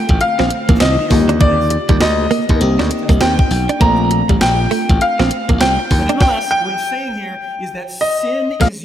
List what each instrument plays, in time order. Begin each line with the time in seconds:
Already playing: fm electric piano D3 A3 C4 F4, grand piano G5
0.09 slap bass A1, kick, closed hi-hat
0.21 grand piano F5, closed hi-hat
0.39 slap bass A#1, clean electric guitar C4, snare
0.50 muted clean electric guitar stroke, closed hi-hat
0.69 slap bass A1, clean electric guitar A#3, kick, closed hi-hat
0.80 slap bass C2, clean electric guitar C4, grand piano D#5, snare, closed hi-hat
0.99 muted clean electric guitar stroke
1.10 slap bass D#2, fm electric piano D3 A#3 F4 G4, kick, open hi-hat
1.29 clean electric guitar D4, closed hi-hat
1.41 clean electric guitar D#4, grand piano D5, kick, closed hi-hat
1.70 muted clean electric guitar stroke, closed hi-hat
1.89 slap bass D#2, clean electric guitar G3, kick, closed hi-hat
2.01 slap bass D2, grand piano D#5, snare, closed hi-hat
2.31 clean electric guitar A#3, open hi-hat
2.49 slap bass D#2, kick, closed hi-hat
2.60 slap bass C2, fm electric piano A#3 C4 D#4 G4, closed hi-hat
2.79 slap bass D2, clean electric guitar D4, snare
2.91 muted clean electric guitar stroke, closed hi-hat
3.09 slap bass C2, clean electric guitar A#3, kick, closed hi-hat
3.21 slap bass D#2, clean electric guitar C4, grand piano G5, snare, closed hi-hat
3.39 muted clean electric guitar stroke, kick
3.51 slap bass B1, open hi-hat
3.69 clean electric guitar D4, closed hi-hat
3.80 slap bass A#1, fm electric piano A3 C4 D4 F4, clean electric guitar A#3, grand piano A#5, kick, closed hi-hat
4.11 muted clean electric guitar stroke, closed hi-hat
4.29 slap bass A1, clean electric guitar G3, kick, closed hi-hat
4.41 slap bass A#1, grand piano G5, snare, closed hi-hat
4.71 clean electric guitar A3, open hi-hat
4.89 slap bass A1, kick, closed hi-hat
5.01 grand piano F5, closed hi-hat
5.19 slap bass A#1, clean electric guitar C4, snare
5.31 muted clean electric guitar stroke, closed hi-hat
5.49 slap bass A1, clean electric guitar A#3, kick, closed hi-hat
5.61 slap bass C2, clean electric guitar C4, grand piano G5, snare, closed hi-hat
5.79 muted clean electric guitar stroke
5.91 slap bass D#2, kick, open hi-hat
6.09 clean electric guitar D4, closed hi-hat
6.20 grand piano G5, kick, snare
6.51 grand piano G5
8.01 grand piano D#5
8.60 slap bass A#1, fm electric piano A3 C4 D4 F4, clean electric guitar A#3, grand piano F5, kick, closed hi-hat, crash, tambourine